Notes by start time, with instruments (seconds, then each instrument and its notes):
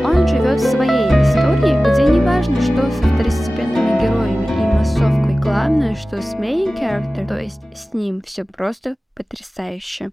Already playing: nylon-string guitar D#3 C4 F#4 B4, violin section C#4 F#4 D#5
0.13 upright bass D2, nylon-string guitar D3, violin section C4 F#4 B4 E5, tine electric piano E5
0.40 tine electric piano A4
0.61 nylon-string guitar C4 F#4 B4, tine electric piano C5
0.89 tine electric piano E5
1.09 upright bass C#2, nylon-string guitar C#3 G#3 B3 E4, violin section C#4, tine electric piano D#5
1.34 upright bass C#2, nylon-string guitar G#3 B3 E4, tine electric piano E5
1.63 tine electric piano D#5
1.85 tine electric piano C#5
2.06 upright bass A#1, nylon-string guitar A#2 G#3 B3 D4, violin section B3 G#4 D5, tine electric piano D5
2.55 nylon-string guitar G#3 B3 D4
3.02 upright bass D#2, nylon-string guitar D#3 A3 C#4 F#4, violin section C#4 F#4 D#5
3.27 upright bass D#2
3.75 nylon-string guitar F#3 C4 E4
3.99 upright bass G#1, nylon-string guitar G#2, violin section C4 E5
4.48 upright bass E2, nylon-string guitar F#3 C4 E4
4.71 upright bass D2
4.95 upright bass C#2, nylon-string guitar C#3 G#3 A#3 E4
5.44 nylon-string guitar G#3 A#3 E4
5.92 upright bass G#1, nylon-string guitar G#2
6.17 nylon-string guitar G#3 A#3 E4
6.65 nylon-string guitar G#3 A#3 E4
6.89 upright bass C#2, nylon-string guitar C#3 G#3 A#3 E4
7.62 nylon-string guitar G#3 A#3 E4
7.86 upright bass G#1, nylon-string guitar G#2
8.34 nylon-string guitar G#3 A#3 E4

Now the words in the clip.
Он живет своей историей, где не важно, что со второстепенными героями и массовкой. Главное, что с main character, то есть с ним, все просто потрясающе.